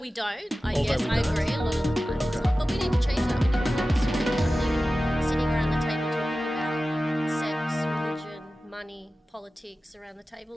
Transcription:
0.51 0.56 D#4 medium
0.51 4.34 D#4 medium
0.51 3.07 D#4 medium
0.51 4.34 F#5 medium
0.51 snare soft
0.51 closed hi-hat medium
0.51 riser medium
0.63 0.71 D#1 medium
0.63 2.45 A#4 medium
0.75 0.83 D#1 loud
0.75 0.87 F#4 medium
0.75 mid tom medium
0.75 open hi-hat loud
0.87 0.95 D#1 medium
0.87 closed hi-hat medium
0.99 snare medium
0.99 closed hi-hat medium
1.12 1.19 D#1 medium
1.12 1.20 A#4 medium
1.12 mid tom medium
1.24 1.31 D#1 loud
1.24 1.37 D#3 medium
1.24 1.37 A#3 medium
1.24 1.37 D#4 loud
1.24 open hi-hat loud
1.36 1.43 D#1 medium
1.36 1.45 D#5 medium
1.36 closed hi-hat medium
1.48 snare medium
1.48 closed hi-hat medium
1.48 mid tom medium
1.60 1.68 D#1 medium
1.60 1.69 F#5 medium
1.72 1.80 D#1 loud
1.72 open hi-hat loud
1.84 1.92 D#1 medium
1.84 1.96 D#4 loud
1.84 closed hi-hat medium
1.84 mid tom medium
1.96 2.08 F#4 loud
1.96 snare medium
1.96 closed hi-hat medium
2.08 2.16 D#1 medium
2.08 2.17 A#4 medium
2.20 2.28 D#1 loud
2.20 2.32 D#5 medium
2.20 mid tom medium
2.20 open hi-hat loud
2.33 2.40 D#1 medium
2.33 closed hi-hat medium
2.45 4.38 B3 loud
2.45 4.36 B4 medium
2.45 2.53 F#5 medium
2.45 kick loud
2.45 snare medium
2.45 closed hi-hat medium
2.57 2.64 D#1 medium
2.57 2.65 D#4 medium
2.57 mid tom medium
2.69 2.77 D#1 loud
2.69 snare medium
2.69 open hi-hat loud
2.81 2.89 D#1 medium
2.81 2.92 F#4 loud
2.81 closed hi-hat medium
2.93 4.38 F#4 medium
2.93 2.98 B4 loud
2.93 4.38 B4 medium
2.93 kick loud
2.93 snare medium
2.93 closed hi-hat medium
2.93 mid tom medium
3.05 3.13 D#1 medium
3.17 3.25 D#1 loud
3.17 3.31 B2 loud
3.17 3.31 F#3 medium
3.17 3.31 B3 loud
3.17 3.29 D#5 medium
3.17 snare medium
3.17 open hi-hat loud
3.29 3.37 D#1 medium
3.29 closed hi-hat medium
3.29 mid tom medium
3.41 kick loud
3.41 snare medium
3.41 closed hi-hat medium
3.54 3.61 D#1 medium
3.54 3.62 F#5 medium
3.54 snare medium
3.66 3.73 D#1 loud
3.66 3.79 B2 medium
3.66 3.79 F#3 medium
3.66 3.79 B3 medium
3.66 3.71 D#4 medium
3.66 snare loud
3.66 mid tom medium
3.66 open hi-hat loud
3.78 3.85 D#1 medium
3.78 3.89 F#4 loud
3.78 snare medium
3.78 closed hi-hat medium
3.90 kick loud
3.90 snare loud
3.90 closed hi-hat medium
3.96 snare medium
4.02 4.10 D#1 medium
4.02 snare medium
4.02 mid tom medium
4.08 snare medium
4.14 4.22 D#1 loud
4.14 snare loud
4.14 open hi-hat loud
4.20 snare loud
4.26 4.34 D#1 loud
4.26 4.31 B4 medium
4.26 snare loud
4.26 closed hi-hat medium
4.32 snare loud
4.38 5.79 D#1 loud
4.38 8.13 D#3 medium
4.38 8.13 A#3 medium
4.38 8.12 D#4 medium
4.38 8.13 D#4 medium
4.38 4.61 D#4 loud
4.38 8.13 D#4 loud
4.38 8.13 A#4 medium
4.38 8.13 F#5 medium
4.38 snare loud
4.38 floor tom loud
4.38 crash medium
4.38 impact medium
4.45 8.20 A#4 medium

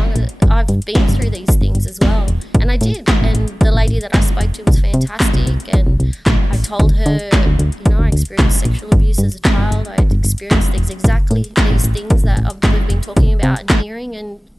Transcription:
0.16 0.27 A#1 loud
0.16 closed hi-hat medium
0.29 closed hi-hat soft
0.42 0.53 G1 loud
0.42 kick loud
0.42 closed hi-hat medium
0.68 0.80 G2 medium
0.68 closed hi-hat medium
0.82 closed hi-hat medium
0.95 kick loud
0.95 snare loud
0.95 closed hi-hat medium
1.09 1.20 G1 loud
1.22 1.33 G1 medium
1.22 closed hi-hat medium
1.35 closed hi-hat medium
1.48 kick loud
1.48 closed hi-hat medium
1.62 1.73 G1 loud
1.75 1.86 G1 loud
1.75 closed hi-hat medium
1.88 closed hi-hat medium
2.01 2.13 F1 medium
2.01 kick loud
2.01 snare loud
2.01 closed hi-hat medium
2.28 2.39 E1 medium
2.28 closed hi-hat medium
2.41 closed hi-hat medium
2.54 2.66 A1 loud
2.54 kick loud
2.54 closed hi-hat medium
2.81 2.92 A2 loud
2.81 closed hi-hat medium
2.94 closed hi-hat medium
3.08 kick loud
3.08 snare loud
3.08 clap medium
3.08 closed hi-hat medium
3.21 3.32 A1 loud
3.34 3.46 A1 loud
3.34 closed hi-hat medium
3.48 closed hi-hat medium
3.61 kick loud
3.61 closed hi-hat medium
3.74 3.85 A1 medium
3.88 3.99 A1 loud
3.88 closed hi-hat medium
4.01 closed hi-hat medium
4.14 4.25 G1 medium
4.14 kick loud
4.14 snare loud
4.14 clap medium
4.14 closed hi-hat medium
4.41 4.52 F1 loud
4.41 closed hi-hat medium
4.54 closed hi-hat medium
4.67 4.78 C2 loud
4.67 kick loud
4.67 closed hi-hat medium
4.94 5.05 C3 loud
4.94 closed hi-hat medium
5.07 closed hi-hat medium
5.20 kick loud
5.20 snare loud
5.20 clap loud
5.20 closed hi-hat medium
5.34 5.45 C2 loud
5.47 5.58 C2 loud
5.47 closed hi-hat medium
5.60 closed hi-hat medium
5.73 kick loud
5.73 closed hi-hat medium
5.87 5.98 C2 medium
6.00 6.11 C2 medium
6.00 closed hi-hat medium
6.13 closed hi-hat medium
6.26 6.38 A#1 loud
6.26 kick loud
6.26 snare loud
6.26 clap medium
6.26 closed hi-hat medium
6.53 6.64 A1 medium
6.53 open hi-hat medium
6.66 closed hi-hat medium
6.80 6.91 D2 loud
6.80 kick loud
6.80 closed hi-hat medium
7.06 7.17 D3 loud
7.06 closed hi-hat medium
7.19 closed hi-hat medium
7.32 kick loud
7.32 snare loud
7.32 clap medium
7.32 closed hi-hat medium
7.46 7.57 D2 loud
7.59 7.70 D2 loud
7.59 closed hi-hat medium
7.72 closed hi-hat medium
7.85 kick loud
7.85 closed hi-hat medium
7.99 8.10 D2 medium
8.12 8.23 D2 loud
8.12 closed hi-hat medium
8.25 closed hi-hat medium
8.39 8.50 C2 medium
8.39 kick loud
8.39 snare loud
8.39 clap medium
8.39 closed hi-hat medium
8.65 8.76 A#1 loud
8.65 closed hi-hat medium
8.79 closed hi-hat medium
8.92 9.03 G1 loud
8.92 kick loud
8.92 closed hi-hat medium
9.18 9.29 G2 loud
9.18 closed hi-hat medium
9.32 closed hi-hat medium
9.45 kick loud
9.45 snare loud
9.45 clap loud
9.45 closed hi-hat medium
9.58 9.69 G1 loud
9.71 9.83 G1 medium
9.71 closed hi-hat medium
9.85 closed hi-hat medium
9.98 kick loud
9.98 closed hi-hat medium
10.11 10.22 G1 loud
10.25 10.36 G1 loud
10.25 closed hi-hat medium
10.38 closed hi-hat medium
10.51 10.62 F1 medium
10.51 kick loud
10.51 snare loud
10.51 clap medium
10.51 closed hi-hat medium
10.78 10.89 E1 medium
10.78 closed hi-hat medium
10.91 closed hi-hat medium
11.04 11.15 A1 loud
11.04 kick loud
11.04 closed hi-hat medium
11.31 11.42 A2 medium
11.31 closed hi-hat medium
11.44 closed hi-hat medium
11.57 kick loud
11.57 snare loud
11.57 clap loud
11.57 closed hi-hat medium
11.71 11.82 A1 loud
11.84 11.95 A1 loud
11.84 closed hi-hat medium
11.97 closed hi-hat medium
12.10 kick loud
12.10 closed hi-hat medium
12.24 12.35 A1 loud
12.37 12.48 A1 medium
12.37 closed hi-hat medium
12.50 closed hi-hat medium
12.63 12.75 G1 loud
12.63 kick loud
12.63 snare loud
12.63 clap medium
12.63 closed hi-hat medium
12.90 13.01 F1 loud
12.90 closed hi-hat medium
13.03 closed hi-hat medium
13.17 13.28 C2 loud
13.17 kick loud
13.17 closed hi-hat medium
13.43 13.54 C3 loud
13.43 closed hi-hat medium
13.56 closed hi-hat medium
13.70 kick loud
13.70 snare loud
13.70 clap medium
13.70 closed hi-hat medium

